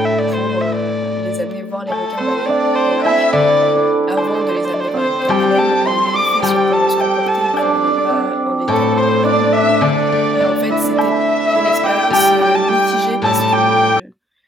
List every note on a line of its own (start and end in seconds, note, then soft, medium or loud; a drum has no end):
0.00 1.32 A2 medium
0.00 0.19 D3 medium
0.05 0.20 E5 medium
0.18 0.35 D5 medium
0.34 0.62 C5 medium
0.61 0.74 E5 medium
0.75 1.57 D5 medium
1.89 6.33 A3 medium
1.89 2.19 A4 medium
1.89 2.50 A4 medium
1.89 high woodblock soft
2.17 4.94 C4 medium
2.17 2.47 C5 medium
2.45 3.32 D4 medium
2.45 2.76 D5 medium
2.45 3.07 D5 medium
2.50 low woodblock soft
2.75 3.03 C5 medium
3.04 6.52 E4 medium
3.04 3.29 E5 loud
3.04 3.35 E5 medium
3.04 high woodblock medium
3.29 3.75 D4 medium
3.29 3.88 D5 medium
3.29 3.33 E5 medium
3.33 5.00 D3 medium
3.33 3.89 D5 medium
3.62 low woodblock soft
3.76 7.49 D4 medium
4.17 4.29 C5 medium
4.17 high woodblock soft
4.27 4.36 D5 medium
4.34 4.42 C5 medium
4.41 4.50 D5 medium
4.49 4.58 C5 medium
4.56 4.66 D5 medium
4.65 4.75 C5 medium
4.73 4.81 D5 medium
4.73 low woodblock soft
4.80 4.89 C5 medium
4.88 4.99 D5 medium
4.94 8.09 C4 medium
4.94 5.30 C5 medium
4.94 5.32 C5 medium
5.28 6.41 G3 medium
5.28 6.42 G4 medium
5.28 5.87 G5 medium
5.28 5.60 G5 medium
5.28 high woodblock medium
5.58 6.70 A4 medium
5.58 5.89 A5 medium
5.86 8.51 C5 medium
5.86 6.16 C6 medium
5.86 6.17 C6 medium
5.86 low woodblock soft
6.14 8.60 D5 medium
6.14 6.42 D6 medium
6.42 8.13 G3 soft
6.42 6.97 G4 medium
6.42 6.74 G5 medium
6.42 high woodblock soft
6.70 7.26 A4 medium
6.70 7.03 A5 medium
6.70 7.02 A5 medium
6.97 10.11 G4 medium
6.97 7.30 G5 medium
6.97 low woodblock soft
7.01 7.29 G5 medium
7.26 10.19 A4 medium
7.26 7.60 A5 medium
7.26 7.56 A5 medium
7.53 7.62 D4 medium
7.53 high woodblock medium
7.57 8.38 D5 medium
7.57 7.64 D5 medium
7.63 7.67 D4 medium
7.63 7.72 C5 medium
7.68 7.75 D4 medium
7.68 8.41 D5 medium
7.75 7.84 D4 medium
7.84 7.91 D4 medium
7.91 7.97 D4 soft
7.98 9.24 D4 medium
8.10 12.10 C4 medium
8.10 low woodblock soft
8.68 9.82 A2 medium
8.68 13.12 A3 medium
8.68 8.99 A4 medium
8.68 8.96 A4 medium
8.68 high woodblock medium
8.96 9.23 C5 medium
8.96 9.25 C5 medium
9.23 9.32 D4 medium
9.23 9.54 D5 medium
9.23 9.56 D5 medium
9.23 low woodblock soft
9.33 9.39 D4 medium
9.40 9.46 D4 medium
9.47 9.56 D4 medium
9.53 9.63 D4 medium
9.53 9.84 E5 medium
9.53 9.85 E5 loud
9.63 9.70 D4 medium
9.70 9.81 D4 medium
9.81 11.54 D3 medium
9.81 10.83 D4 medium
9.81 10.68 D5 medium
9.81 high woodblock medium
10.12 11.27 A3 soft
10.40 11.55 D4 soft
10.40 low woodblock soft
10.69 10.96 E4 medium
10.69 10.82 E5 medium
10.69 10.83 E5 medium
10.84 14.00 D4 medium
10.84 11.00 D5 medium
10.84 10.99 D5 medium
10.96 11.54 E4 medium
10.96 11.87 E5 medium
10.96 11.85 E5 medium
10.96 high woodblock medium
11.55 14.00 E4 medium
11.83 12.13 G4 medium
11.83 12.11 G5 medium
11.83 12.13 G5 medium
12.10 13.79 G3 medium
12.10 12.40 G4 medium
12.10 12.38 G5 medium
12.10 12.39 G5 loud
12.10 high woodblock medium
12.41 12.69 G4 medium
12.41 12.57 G5 medium
12.55 12.70 A5 medium
12.68 13.52 G4 medium
12.68 13.10 G5 medium
13.22 14.00 A2 medium
13.22 13.39 A4 medium
13.22 13.37 A5 loud
13.22 13.38 A5 medium
13.22 high woodblock medium
13.38 13.96 A4 medium
13.38 13.54 A5 loud
13.38 13.56 A5 medium
13.53 14.00 G4 medium
13.53 14.00 G5 loud
13.53 14.00 G5 medium
13.96 14.00 A4 medium